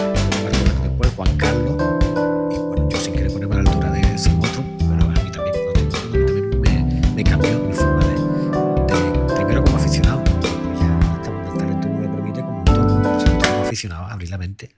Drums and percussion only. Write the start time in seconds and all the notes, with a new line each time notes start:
0.16 snare
0.32 snare
0.53 snare
0.66 kick, closed hi-hat
1.03 kick, closed hi-hat
1.26 kick
1.40 cross-stick, closed hi-hat
1.79 closed hi-hat
2.01 kick
2.16 closed hi-hat
2.53 closed hi-hat
2.90 cross-stick, closed hi-hat
3.29 closed hi-hat
3.66 kick, closed hi-hat
4.03 kick, closed hi-hat
4.26 kick
4.41 cross-stick, closed hi-hat
4.79 closed hi-hat
5.01 kick
5.15 kick, closed hi-hat
5.53 closed hi-hat
5.75 kick
5.90 cross-stick, closed hi-hat
6.28 closed hi-hat
6.65 kick, closed hi-hat
7.03 kick, closed hi-hat
7.26 kick
7.41 cross-stick, closed hi-hat
7.79 closed hi-hat
8.01 kick
8.16 closed hi-hat
8.53 closed hi-hat
8.90 cross-stick, closed hi-hat
9.28 closed hi-hat
9.66 kick, closed hi-hat
10.03 kick, closed hi-hat
10.26 kick
10.41 cross-stick, closed hi-hat
10.79 closed hi-hat
11.01 kick
12.66 kick, closed hi-hat
12.88 closed hi-hat
13.03 closed hi-hat
13.26 kick
13.41 finger snap, snare, closed hi-hat